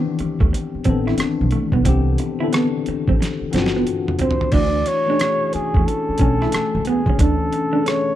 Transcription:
Already playing: D#3 E3 B3 C4 D4 G4
0.19 muted upright bass stroke, muted clean electric guitar stroke, closed hi-hat
0.40 D2 A3, kick
0.53 muted clean electric guitar stroke, closed hi-hat
0.75 muted upright bass stroke
0.84 A1 D#3 B3 C4, kick, closed hi-hat
0.89 E3 D4 A4
1.07 E4, cross-stick
1.18 muted upright bass stroke, muted clean electric guitar stroke, cross-stick, closed hi-hat
1.41 B1
1.51 A3, closed hi-hat
1.72 B1 B3, kick
1.84 C2 E3 B3 C4 D4, kick, closed hi-hat
1.89 G4
2.18 muted clean electric guitar stroke, closed hi-hat
2.39 D3 B3 C4 D4 E4
2.44 E3 A4
2.53 B3, cross-stick, closed hi-hat
2.86 muted upright bass stroke, muted clean electric guitar stroke, closed hi-hat
3.08 A1 C4, kick
3.21 muted clean electric guitar stroke, snare, closed hi-hat
3.41 muted upright bass stroke
3.51 G1 E3 B3 C4 D4, closed hi-hat
3.56 F4, snare
3.62 F#4, snare
3.76 B3
3.87 closed hi-hat
4.08 mid tom
4.19 C4 C5, closed hi-hat, floor tom
4.31 floor tom
4.41 floor tom
4.52 D2 E3 A3 D4 E4 D5, kick, crash
4.56 F#4
4.86 C#5, muted clean electric guitar stroke, closed hi-hat
5.06 E3 A3 C#4 D4
5.10 D4 G#4
5.19 C#4, cross-stick, closed hi-hat
5.53 G#4, muted upright bass stroke, muted clean electric guitar stroke, closed hi-hat
5.74 E2 A3, kick
5.86 A4, muted clean electric guitar stroke, closed hi-hat
6.09 muted upright bass stroke
6.18 B1 E3 A3 C#4 D4, kick, closed hi-hat
6.22 G#5
6.42 E4, cross-stick
6.52 muted upright bass stroke, muted clean electric guitar stroke, cross-stick, closed hi-hat
6.75 C#2
6.85 B3 G#4, closed hi-hat
7.06 C#2 C#4, kick
7.18 D2 E3 A3 C#4 D4 A4, kick, closed hi-hat
7.22 A4
7.53 muted clean electric guitar stroke, closed hi-hat
7.72 E3 A3 C#4 D4
7.76 G#4
7.83 C#4 A4, closed hi-hat
7.88 C#5, cross-stick

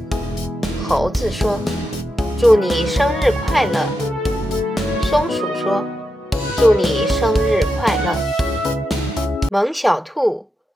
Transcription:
Already playing: B2 E3 G#3 E4
0.11 E1 G#3 B3 E4 G#4, kick, closed hi-hat
0.37 closed hi-hat
0.63 E1, snare, closed hi-hat
0.89 E1, closed hi-hat
1.15 E1, kick, closed hi-hat
1.41 F#1 G#3 B3 E4 G#4, kick, closed hi-hat
1.67 E1, snare, closed hi-hat
1.93 E1, closed hi-hat
2.18 C#2 C#3 F3 G#3 C#4 F4 G#4, kick, closed hi-hat
2.44 B4, closed hi-hat
2.70 C#2, snare, closed hi-hat
2.96 C#2 C#5, kick, closed hi-hat
3.22 C#2 C#5, kick, closed hi-hat
3.48 D#2 G#3 C#4 F4 G#4 B4, kick, closed hi-hat
3.73 C#2, snare, closed hi-hat
4.00 C#2 A4, closed hi-hat
4.25 F#1 F#3 A3 C#4 E4 F#4 A4, kick, closed hi-hat
4.51 A4, closed hi-hat
4.77 F#1 C#5, snare, closed hi-hat
5.03 F#1, kick, closed hi-hat
5.29 D#3 B3 D#4 F#4 B4 D#5
5.55 B3 D#4 F#4 B4
6.32 C#2 C#4 E4 G#4 B4 C#5, kick, crash
6.58 C#2 C#4 E4 G#4 D#5, closed hi-hat
6.84 C#2 C#5, snare, closed hi-hat
7.10 C#2 C#4 E4 G#4 C#5, kick, closed hi-hat
7.36 C#2 C#5, kick, closed hi-hat
7.62 C#2, kick, closed hi-hat
7.87 C#2 F#5, snare, closed hi-hat
8.13 C#2 E5, open hi-hat
8.39 C#2 C#4 E4 G#4 C#5, kick, closed hi-hat
8.65 C#2 C#4 E4 G#4 B4, closed hi-hat
8.91 C#2, snare, closed hi-hat
9.17 C#2 C#4 E4 G#4 E5, closed hi-hat
9.42 C#2, kick, closed hi-hat

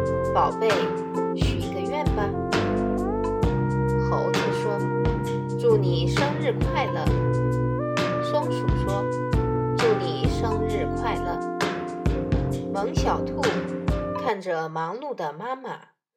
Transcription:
Already playing: F1 F3 C4 E4 G4 A4 C5
0.06 shaker
0.24 shaker
0.51 A4, shaker
0.70 snare, clap, closed hi-hat, shaker
0.97 shaker
1.14 F3 C4 E4 G4 A4 C5, high woodblock, shaker
1.41 G1, kick
1.60 G4, closed hi-hat, shaker
1.85 muted upright bass stroke, shaker
2.06 F1 F3 C4 E4 G4 A4, kick, shaker
2.33 F4
2.52 G1 G3 D4 F4 A4 A#4 E5, snare, clap, closed hi-hat, high woodblock, shaker
2.61 B4
2.77 shaker
2.98 A4, shaker
3.24 high woodblock, shaker
3.42 C2 C3 G3 D4 F4 A#4, kick, closed hi-hat, shaker
3.70 shaker
3.88 shaker
4.34 snare, clap, closed hi-hat, shaker
4.61 shaker
4.78 C3 G3 D4 F4 A#4, shaker
5.05 D2, kick
5.24 closed hi-hat, shaker
5.26 shaker
5.49 muted upright bass stroke, shaker
5.70 C2 C3 G3 D4 F4 A#4, shaker
6.16 snare, clap, closed hi-hat, high woodblock, shaker
6.41 shaker
6.61 C5, kick, shaker
6.88 high woodblock
7.06 B1 B2 B3 D4 F4 A4 B4, kick, closed hi-hat, shaker
7.33 shaker
7.52 shaker
7.80 D5
7.98 snare, clap, closed hi-hat, shaker
8.24 shaker
8.42 B2 B3 D4 F4 B4, high woodblock, shaker
8.68 C2, kick
8.88 closed hi-hat, shaker
9.12 muted upright bass stroke, shaker
9.32 B1 B2 B3 D4 F4 A4, kick, shaker
9.36 A4
9.78 clap, closed hi-hat, high woodblock, shaker
9.80 G4, snare, shaker
10.03 shaker
10.23 F1 F3 C4 D4 F4 G4 A4, kick, shaker
10.51 high woodblock, shaker
10.69 closed hi-hat, shaker
10.96 shaker
11.15 shaker
11.41 shaker
11.61 snare, clap, closed hi-hat, shaker
11.88 shaker
12.05 F3 C4 D4 G4 A#4, kick, shaker
12.15 C5
12.32 F1, kick
12.51 closed hi-hat, shaker
12.76 muted upright bass stroke, shaker
12.96 G1 F3 C4 D4 G4 C5, kick, shaker
13.42 snare, clap, closed hi-hat, high woodblock, shaker
13.68 shaker
13.88 kick, shaker
13.90 D5, shaker
14.15 high woodblock

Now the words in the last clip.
：“宝贝，许个愿吧。”猴子说：“祝你生日快乐。”松鼠说：“祝你生日快乐。”萌小兔看着忙碌的妈妈，